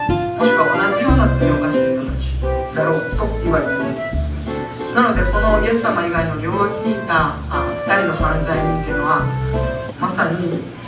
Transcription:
0.09 G1 F4
0.40 D4 F4 G4 B4
0.73 D4 F4 G4 B4 F5
0.91 D5
1.06 C2 E4 C5
1.40 C4 D4 E4 G4 B4
1.73 C4 E4 G4 B4
2.08 C2
2.42 C4 E4 G4 B4
2.77 C4 E4 G4 B4
3.12 A1 A4
3.31 A4
3.46 C#4 E4 G4 A4
3.65 B4
3.79 C#4 E4 G4 A4 C#5
3.97 E5
4.13 D2
4.46 C4 D4 F#4 A4
4.79 C4 D4 F#4 A4 C5
5.14 G1 B4
5.33 B4
5.47 B3 D4 F4 G4
5.67 C5
5.82 B3 D4 F4 G4 D5
6.02 F5
6.17 A1
6.51 A3 C4 E4 G4 A4
6.84 A3 C4 E4 G4 C5
7.19 D2
7.53 A3 C4 D4 F4 D5
7.86 A3 C4 D4 F4 F5
8.19 G1 G3 C4 E4 G4
8.52 G1 G3 B3 D4 F4 G4
8.87 G3 B3 D4 F4 B4
9.20 C2 A4
9.53 G3 A3 C4 E4 C5
9.88 A3 C4

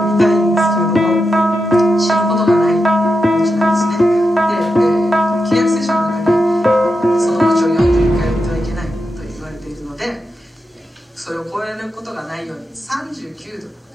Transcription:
Already playing: G#3
0.01 tabla na
0.20 F4, tabla na
0.39 tabla na
0.57 tabla na
0.77 tabla na
0.95 E4, tabla na
1.16 tabla na
1.33 tabla na
1.54 tabla na
1.71 F4, tabla na
1.92 tabla na
2.10 tabla na
2.30 tabla na
2.47 F4, tabla na
2.67 tabla na
2.85 tabla na
3.06 tabla na
3.23 E4, tabla na
3.44 tabla na
3.61 tabla na
3.81 tabla na
3.99 F4, tabla na
4.19 tabla na
4.37 tabla na
4.58 tabla na
4.75 F4, tabla na
4.95 tabla na
5.12 tabla na
5.32 tabla na
5.51 E4, tabla na
5.72 tabla na
5.89 tabla na
6.08 tabla na
6.26 F4, tabla na
6.47 tabla na
6.64 C5, tabla na
6.84 tabla na
7.02 F4, tabla na
7.22 tabla na
7.40 E4, tabla na
7.60 tabla na
7.78 F4, impact

